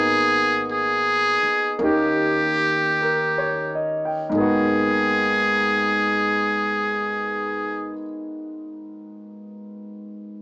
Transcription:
0.00 1.38 G#1 medium
0.00 1.77 A#3 soft
0.00 1.80 B3 soft
0.00 1.81 D#4 soft
0.00 1.82 F#4 medium
0.00 0.66 G#4 medium
0.72 1.78 G#4 medium
1.43 muted upright bass stroke soft
1.79 4.28 D#2 medium
1.79 4.32 A#3 soft
1.79 4.33 C#4 soft
1.79 4.34 D#4 soft
1.84 4.34 G4 medium
1.84 3.88 G4 medium
3.02 3.63 A#4 soft
3.38 3.93 C#5 soft
3.75 4.12 D#5 soft
4.05 4.50 G5 soft
4.29 7.90 G#1 medium
4.29 7.92 G#2 medium
4.29 7.94 G#3 soft
4.35 7.97 A#3 soft
4.35 8.00 B3 soft
4.35 7.96 G#4 medium
4.41 8.03 F#4 medium

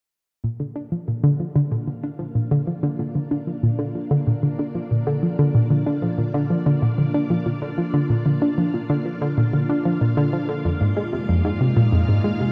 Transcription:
0.44 0.49 A#2 medium
0.44 12.34 A#3 medium
0.60 0.72 D3 medium
0.76 0.84 D4 medium
0.92 1.04 F3 medium
0.92 10.65 D4 medium
1.08 1.20 A#2 medium
1.24 1.32 D3 medium
1.28 12.52 F4 medium
1.40 1.52 F3 medium
1.56 1.60 D3 medium
1.56 12.52 F5 medium
1.72 1.76 A#2 medium
1.88 2.00 D3 medium
2.03 2.11 D4 medium
2.19 2.31 F3 medium
2.35 2.47 A#2 medium
2.48 2.59 D3 medium
2.48 12.16 D5 medium
2.67 2.79 F3 medium
2.83 2.88 D3 medium
2.99 3.04 A#2 medium
3.15 3.27 D3 medium
3.31 3.39 D4 medium
3.47 3.59 F3 medium
3.63 3.75 A#2 medium
3.79 3.87 D3 medium
3.95 4.07 F3 medium
4.11 4.16 D3 medium
4.27 4.32 A#2 medium
4.43 4.55 D3 medium
4.59 4.67 D4 medium
4.75 4.87 F3 medium
4.91 5.03 A#2 medium
5.07 5.15 D3 medium
5.23 5.35 F3 medium
5.39 5.44 D3 medium
5.55 5.59 A#2 medium
5.70 5.82 D3 medium
5.86 5.94 D4 medium
6.02 6.14 F3 medium
6.18 6.30 A#2 medium
6.34 6.42 D3 medium
6.50 6.62 F3 medium
6.66 6.71 D3 medium
6.82 6.87 A#2 medium
6.98 7.10 D3 medium
7.14 7.22 D4 medium
7.30 7.42 F3 medium
7.46 7.58 A#2 medium
7.62 7.70 D3 medium
7.78 7.90 F3 medium
7.94 7.99 D3 medium
8.10 8.15 A#2 medium
8.26 8.38 D3 medium
8.42 8.50 D4 medium
8.58 8.70 F3 medium
8.74 8.86 A#2 medium
8.90 8.98 D3 medium
9.06 9.18 F3 medium
9.22 9.26 D3 medium
9.38 9.42 A#2 medium
9.53 9.65 D3 medium
9.69 9.77 D4 medium
9.85 9.97 F3 medium
10.01 10.13 A#2 medium
10.17 10.25 D3 medium
10.33 10.45 F3 medium
10.49 10.54 D3 medium
10.65 10.70 F2 medium
10.65 12.52 G#3 medium
10.81 10.93 G#2 medium
10.97 11.05 G#3 medium
11.05 12.52 D#4 medium
11.13 11.25 C3 medium
11.29 11.41 F2 medium
11.45 11.53 G#2 medium
11.61 11.73 C3 medium
11.77 11.82 A#2 medium
11.92 11.97 F2 medium
12.09 12.21 G#2 medium
12.24 12.32 G#3 medium
12.40 12.52 C3 medium
12.40 12.52 C5 medium

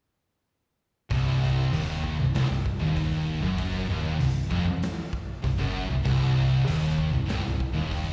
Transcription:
1.10 1.69 C1 medium
1.10 1.71 C2 loud
1.10 kick loud
1.10 open hi-hat medium
1.43 snare soft
1.72 2.15 D#1 medium
1.72 2.18 D#2 loud
1.72 open hi-hat medium
2.04 kick medium
2.19 2.33 C1 medium
2.19 2.33 C2 medium
2.34 2.49 C1 loud
2.34 2.49 C2 loud
2.34 snare loud
2.34 open hi-hat medium
2.49 2.78 C1 medium
2.49 2.74 C2 medium
2.66 kick medium
2.79 3.38 D#1 medium
2.79 3.41 D#2 loud
2.97 kick medium
2.97 open hi-hat medium
3.42 3.85 F#1 loud
3.42 3.87 F#2 loud
3.58 kick loud
3.58 open hi-hat medium
3.89 4.17 D#1 medium
3.89 4.19 D#2 loud
4.19 4.48 C1 medium
4.19 4.44 C2 medium
4.19 open hi-hat medium
4.50 4.65 F1 medium
4.50 4.65 F2 loud
4.50 kick medium
4.82 snare loud
4.82 open hi-hat medium
5.13 kick loud
5.44 5.58 C1 medium
5.44 5.59 C2 medium
5.44 kick medium
5.44 open hi-hat medium
5.59 5.88 F#1 medium
5.59 5.89 F#2 loud
5.89 6.04 C1 medium
5.89 6.04 C2 medium
6.05 6.64 C1 medium
6.05 6.66 C2 loud
6.05 kick loud
6.05 open hi-hat medium
6.67 7.11 D#1 loud
6.67 7.12 D#2 loud
6.67 open hi-hat medium
6.98 kick medium
7.13 7.28 C1 medium
7.13 7.28 C2 medium
7.29 7.44 C1 loud
7.29 7.43 C2 loud
7.29 snare loud
7.29 open hi-hat medium
7.45 7.74 C1 medium
7.45 7.70 C2 medium
7.60 kick medium
7.76 8.12 D#1 loud
7.76 8.12 D#2 loud
7.91 kick medium
7.91 open hi-hat medium

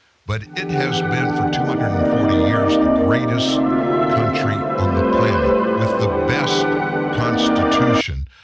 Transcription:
0.41 1.43 E2 medium
0.41 1.43 D3 medium
0.41 1.43 G4 medium
0.41 1.43 F#5 medium
1.44 4.51 C3 medium
1.44 3.15 A#3 medium
1.44 3.15 D#4 medium
1.44 3.15 D5 medium
3.16 4.53 D2 medium
3.16 4.53 F4 medium
3.16 4.53 E5 medium
4.54 5.91 A2 medium
4.54 5.91 G3 medium
4.54 5.91 B4 medium
4.54 5.91 C5 medium
5.92 6.95 E2 medium
5.92 6.95 D3 medium
5.92 6.95 G4 medium
5.92 6.95 F#5 medium
6.96 8.01 C3 medium
6.96 8.01 A#3 medium
6.96 8.01 D#4 medium
6.96 8.01 D5 medium

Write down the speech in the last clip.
but it has been for 240 years the greatest country on the planet with the best constitution